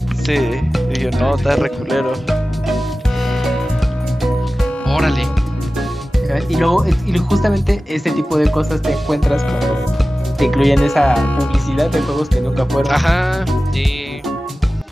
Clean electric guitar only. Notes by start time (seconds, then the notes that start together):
0.36 D#4 F#4 A#4
0.99 muted clean electric guitar stroke
1.12 D#4 F#4 A#4
1.89 D#4 F#4 B4
2.15 muted clean electric guitar stroke
2.67 D#4 F#4 B4
3.44 D#4 F#4 B4
4.08 muted clean electric guitar stroke
4.21 D#4 F#4 B4
4.99 F4 G#4 C#5
5.24 muted clean electric guitar stroke
5.76 F4 G#4 C#5
6.53 D#4 F#4 B4
7.17 muted clean electric guitar stroke
7.30 D#4 F#4 B4
8.07 F4 G#4 C#5
8.32 muted clean electric guitar stroke
8.84 F4 G#4 C#5
9.10 F4 G#4 C#5
9.62 D#4 F#4 B4
10.26 muted clean electric guitar stroke
10.38 D#4 F#4 B4
11.16 F4 G#4 C#5
11.41 muted clean electric guitar stroke
11.93 F4 G#4 C#5
12.70 D#4 F#4 B4
13.34 muted clean electric guitar stroke
13.47 D#4 F#4 B4
14.24 F4 G#4 C#5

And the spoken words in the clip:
Sí. Dije, no, está reculero. Órale. Y luego, y justamente este tipo de cosas te encuentras cuando te incluyen esa publicidad de juegos que nunca fueron. Ajá. Sí,